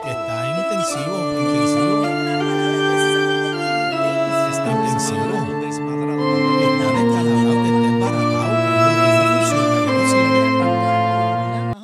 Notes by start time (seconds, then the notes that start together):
0.05 E4 E5 E6
0.90 D3 D4 D5 D6
2.04 F4 F5 F6
2.40 G4 G5 G6
3.54 F4 F5 F6
3.92 C#3 E4 E5 E6
4.67 A3 A4 A5
5.44 D3
6.19 C4 C5 C6
6.94 A#2 A#3 A#4 A#5
8.06 D4 D5 D6
8.42 E4 E5 E6
9.51 D4 D5 D6
9.88 A2 C4 C5 C6
10.62 F3 F4 F5
11.35 A#2